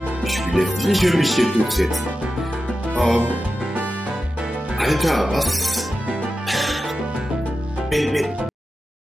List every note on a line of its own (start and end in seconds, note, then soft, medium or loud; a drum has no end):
0.00 0.47 C2 loud
0.00 0.17 E3 loud
0.00 0.35 C4 medium
0.00 0.17 E4 loud
0.00 0.35 E4 medium
0.00 0.35 C5 loud
0.00 0.17 E5 medium
0.06 0.31 B2 medium
0.06 cowbell loud
0.06 low agogo loud
0.06 long guiro medium
0.06 maracas medium
0.22 0.35 G3 medium
0.22 0.35 G4 medium
0.22 0.35 B4 medium
0.22 high conga soft
0.22 maracas medium
0.37 0.50 E3 medium
0.37 0.52 C4 medium
0.37 0.50 E4 medium
0.37 0.52 E4 medium
0.37 0.52 C5 loud
0.37 0.50 E5 medium
0.37 cowbell medium
0.37 high conga medium
0.37 low timbale medium
0.37 low agogo loud
0.37 short guiro medium
0.37 maracas medium
0.52 0.95 G2 loud
0.52 0.69 C3 medium
0.52 0.78 G3 medium
0.52 0.67 D4 loud
0.52 0.68 F4 medium
0.52 0.78 G4 medium
0.52 0.79 B4 medium
0.52 0.67 D5 loud
0.52 cowbell medium
0.52 high conga soft
0.52 low conga loud
0.52 low agogo loud
0.52 short guiro medium
0.52 maracas soft
0.67 0.99 C4 loud
0.67 0.99 E4 medium
0.67 0.99 C5 loud
0.67 cowbell loud
0.67 high conga soft
0.67 low conga medium
0.67 long guiro medium
0.67 maracas medium
0.83 1.00 D3 medium
0.83 1.09 G3 medium
0.83 1.09 G4 medium
0.83 1.09 B4 medium
0.83 cowbell medium
0.83 high conga soft
0.83 low agogo loud
0.98 1.70 G2 medium
0.98 1.30 E4 loud
0.98 1.30 G4 medium
0.98 1.30 E5 loud
0.98 cowbell medium
0.98 high conga medium
0.98 low timbale medium
0.98 low agogo loud
0.98 short guiro medium
0.98 maracas medium
1.14 1.38 E3 medium
1.14 1.27 G3 loud
1.14 1.27 G4 medium
1.14 1.27 G5 medium
1.14 short guiro medium
1.14 maracas soft
1.29 1.55 G3 medium
1.29 1.58 D4 loud
1.29 1.59 F4 medium
1.29 1.55 G4 medium
1.29 1.58 D5 loud
1.29 1.55 G5 medium
1.29 cowbell loud
1.29 high conga soft
1.29 low agogo medium
1.29 long guiro medium
1.29 maracas medium
1.44 high conga soft
1.44 low agogo loud
1.59 1.76 D3 medium
1.59 1.85 B3 medium
1.59 1.90 B3 loud
1.59 1.91 D4 medium
1.59 1.85 B4 medium
1.59 1.90 B4 loud
1.59 1.86 D5 medium
1.59 cowbell medium
1.59 high bongo loud
1.59 high conga loud
1.59 low timbale medium
1.59 short guiro medium
1.59 maracas medium
1.76 2.18 D2 loud
1.76 short guiro medium
1.76 maracas soft
1.90 2.07 E3 medium
1.90 2.03 B3 medium
1.90 2.05 B3 loud
1.90 2.06 D4 medium
1.90 2.03 B4 medium
1.90 2.05 B4 loud
1.90 2.04 D5 medium
1.90 cowbell loud
1.90 low bongo medium
1.90 low agogo loud
1.90 long guiro medium
1.90 maracas medium
2.06 2.13 G3 medium
2.06 2.31 B3 medium
2.06 2.14 B3 medium
2.06 2.13 G4 medium
2.06 2.31 B4 medium
2.06 2.31 D5 medium
2.06 low bongo loud
2.06 high conga soft
2.21 2.93 C2 loud
2.21 2.38 B2 medium
2.21 2.36 G3 medium
2.21 2.36 B3 medium
2.21 2.36 G4 medium
2.21 cowbell medium
2.21 low bongo loud
2.21 high conga loud
2.21 low timbale medium
2.21 low agogo medium
2.21 short guiro medium
2.21 maracas medium
2.37 2.62 E3 medium
2.37 2.81 G3 medium
2.37 2.81 B3 medium
2.37 2.63 E4 medium
2.37 2.81 G4 medium
2.37 2.63 E5 medium
2.37 low bongo loud
2.37 high conga medium
2.37 low agogo medium
2.37 short guiro medium
2.37 maracas soft
2.52 2.76 B2 medium
2.52 cowbell loud
2.52 high conga soft
2.52 low agogo loud
2.52 long guiro medium
2.52 maracas medium
2.68 2.81 G3 medium
2.68 2.81 G4 medium
2.68 2.81 B4 medium
2.68 maracas medium
2.83 2.96 E3 medium
2.83 2.99 B3 medium
2.83 2.96 E4 medium
2.83 2.98 E4 medium
2.83 2.99 B4 loud
2.83 2.96 E5 medium
2.83 cowbell medium
2.83 high conga medium
2.83 low timbale medium
2.83 low agogo loud
2.83 short guiro medium
2.83 maracas medium
2.98 3.42 E2 loud
2.98 3.15 C3 medium
2.98 3.24 G3 medium
2.98 3.42 C4 loud
2.98 3.42 E4 medium
2.98 3.24 G4 medium
2.98 3.42 C5 loud
2.98 3.24 C5 medium
2.98 cowbell medium
2.98 high conga soft
2.98 low conga medium
2.98 low agogo medium
2.98 short guiro medium
2.98 maracas soft
3.14 cowbell loud
3.14 high conga soft
3.14 long guiro medium
3.14 maracas medium
3.29 3.45 D3 medium
3.29 3.55 G3 medium
3.29 3.55 G4 medium
3.29 3.55 B4 medium
3.29 cowbell medium
3.29 high conga soft
3.29 low agogo loud
3.29 maracas medium
3.44 4.16 G2 medium
3.44 3.74 C4 medium
3.44 3.74 E4 medium
3.44 3.74 C5 loud
3.44 cowbell medium
3.44 high conga medium
3.44 low timbale medium
3.44 low agogo loud
3.44 short guiro medium
3.44 maracas medium
3.60 3.84 E3 medium
3.60 3.73 G3 medium
3.60 3.73 G4 medium
3.60 3.73 G5 medium
3.60 high conga medium
3.60 short guiro medium
3.60 maracas soft
3.75 4.01 G3 medium
3.75 4.04 D4 loud
3.75 4.05 F4 medium
3.75 4.01 G4 medium
3.75 4.04 D5 loud
3.75 4.01 G5 loud
3.75 cowbell loud
3.75 high conga soft
3.75 low agogo medium
3.75 long guiro medium
3.75 maracas medium
3.90 high conga soft
3.90 low agogo loud
4.06 4.22 D3 medium
4.06 4.32 B3 medium
4.06 4.22 B3 loud
4.06 4.22 D4 medium
4.06 4.22 B4 loud
4.06 4.32 B4 medium
4.06 4.32 D5 medium
4.06 cowbell medium
4.06 high conga loud
4.06 low timbale medium
4.06 short guiro medium
4.06 maracas medium
4.22 4.65 D2 loud
4.22 short guiro medium
4.22 maracas soft
4.37 4.54 E3 medium
4.37 4.66 A3 medium
4.37 4.50 B3 medium
4.37 4.66 D4 medium
4.37 4.66 A4 loud
4.37 4.50 B4 medium
4.37 4.50 D5 medium
4.37 cowbell loud
4.37 high conga soft
4.37 low agogo loud
4.37 long guiro medium
4.37 maracas medium
4.53 4.78 B3 medium
4.53 4.78 B4 medium
4.53 4.79 D5 medium
4.53 high conga soft
4.53 maracas medium
4.68 5.40 C2 loud
4.68 4.85 B2 medium
4.68 4.83 A3 medium
4.68 4.84 D4 medium
4.68 4.83 A4 medium
4.68 cowbell medium
4.68 high conga loud
4.68 low timbale medium
4.68 low agogo medium
4.68 short guiro medium
4.68 maracas medium
4.83 5.09 E3 loud
4.83 5.27 C4 medium
4.83 5.09 E4 medium
4.83 5.27 E4 medium
4.83 5.27 C5 loud
4.83 5.09 E5 medium
4.83 high conga medium
4.83 low agogo medium
4.83 short guiro medium
4.83 maracas soft
4.99 5.23 B2 medium
4.99 cowbell loud
4.99 high conga soft
4.99 low agogo loud
4.99 long guiro medium
4.99 maracas medium
5.14 5.27 G3 medium
5.14 5.27 G4 medium
5.14 5.28 B4 medium
5.14 high conga soft
5.14 maracas medium
5.30 5.43 E3 medium
5.30 5.45 C4 medium
5.30 5.43 E4 loud
5.30 5.45 E4 medium
5.30 5.45 C5 loud
5.30 5.43 E5 medium
5.30 cowbell medium
5.30 high conga medium
5.30 low timbale medium
5.30 low agogo loud
5.30 short guiro medium
5.30 maracas medium
5.45 5.88 E2 loud
5.45 5.62 C3 medium
5.45 5.71 G3 medium
5.45 5.53 D4 medium
5.45 5.54 F4 medium
5.45 5.71 G4 medium
5.45 5.71 B4 medium
5.45 5.53 D5 medium
5.45 cowbell medium
5.45 high conga soft
5.45 low conga medium
5.45 low agogo medium
5.45 short guiro medium
5.45 maracas soft
5.60 5.90 C4 medium
5.60 5.90 E4 medium
5.60 5.90 C5 loud
5.60 cowbell loud
5.60 high conga soft
5.60 long guiro medium
5.60 maracas medium
5.75 5.92 D3 medium
5.75 6.01 G3 medium
5.75 6.02 G4 medium
5.75 6.02 B4 medium
5.75 cowbell medium
5.75 high conga soft
5.75 low agogo loud
5.91 6.63 G2 medium
5.91 6.22 E4 loud
5.91 6.23 G4 medium
5.91 6.22 E5 loud
5.91 cowbell medium
5.91 high conga loud
5.91 low timbale medium
5.91 low agogo loud
5.91 short guiro medium
5.91 maracas medium
6.07 6.31 E3 medium
6.07 6.20 G3 loud
6.07 6.20 G4 medium
6.07 6.20 G5 loud
6.07 short guiro medium
6.07 maracas soft
6.22 6.48 G3 medium
6.22 6.29 D4 medium
6.22 6.30 F4 medium
6.22 6.48 G4 medium
6.22 6.29 D5 loud
6.22 6.48 G5 medium
6.22 cowbell loud
6.22 high conga soft
6.22 low agogo medium
6.22 long guiro medium
6.22 maracas medium
6.30 6.37 E4 medium
6.30 6.37 E5 medium
6.37 6.53 D4 medium
6.37 6.54 F4 medium
6.37 6.53 D5 medium
6.37 high conga soft
6.37 low agogo loud
6.53 6.69 D3 medium
6.53 6.79 B3 medium
6.53 6.82 D4 loud
6.53 6.83 F4 medium
6.53 6.79 B4 medium
6.53 6.82 D5 loud
6.53 6.79 D5 medium
6.53 cowbell medium
6.53 high conga loud
6.53 low timbale medium
6.53 short guiro medium
6.53 maracas medium
6.68 7.12 D2 loud
6.68 high timbale medium
6.68 short guiro medium
6.68 maracas soft
6.83 7.00 E3 medium
6.83 7.00 A3 medium
6.83 6.97 B3 medium
6.83 6.99 D4 medium
6.83 7.00 A4 loud
6.83 6.97 B4 medium
6.83 6.97 D5 medium
6.83 cowbell loud
6.83 high conga soft
6.83 low agogo loud
6.83 long guiro medium
6.83 maracas medium
6.99 7.28 B3 medium
6.99 7.25 B3 medium
6.99 7.29 D4 medium
6.99 7.28 B4 medium
6.99 7.25 B4 medium
6.99 7.25 D5 medium
6.99 high bongo loud
6.99 low timbale medium
7.14 7.87 C2 medium
7.14 7.31 B2 medium
7.14 cowbell medium
7.14 high bongo loud
7.14 high conga medium
7.14 low timbale medium
7.14 low agogo medium
7.14 short guiro medium
7.14 maracas medium
7.30 7.43 E3 medium
7.30 7.43 E4 medium
7.30 7.43 E5 medium
7.30 low bongo loud
7.30 high conga medium
7.30 low timbale medium
7.30 low agogo medium
7.30 short guiro medium
7.30 maracas soft
7.45 8.49 B2 medium
7.45 8.06 E3 medium
7.45 8.06 D4 medium
7.45 cowbell loud
7.45 high conga soft
7.45 low agogo loud
7.45 long guiro medium
7.45 maracas medium
7.61 high conga soft
7.76 8.20 G4 medium
7.76 8.20 C5 medium
7.76 8.20 E5 medium
7.76 8.20 G5 medium
7.76 cowbell medium
7.76 high conga medium
7.76 low timbale medium
7.76 low agogo loud
7.76 short guiro medium
7.76 maracas medium
7.92 8.35 G2 loud
7.92 cowbell medium
7.92 high conga soft
7.92 low conga medium
7.92 low agogo loud
7.92 short guiro medium
7.92 maracas soft
8.07 8.21 E3 soft
8.07 8.21 B3 soft
8.07 8.22 D4 soft
8.07 cowbell loud
8.07 high conga soft
8.07 low conga medium
8.07 long guiro medium
8.07 maracas medium
8.23 8.38 F4 medium
8.23 8.38 F5 medium
8.23 cowbell medium
8.23 high conga soft
8.23 low agogo loud
8.23 maracas medium
8.38 8.49 G2 medium
8.38 8.49 E4 medium
8.38 8.49 B4 medium
8.38 8.49 C5 medium
8.38 8.49 E5 medium
8.38 cowbell medium
8.38 high conga medium
8.38 low timbale medium
8.38 low agogo medium
8.38 short guiro medium
8.38 maracas medium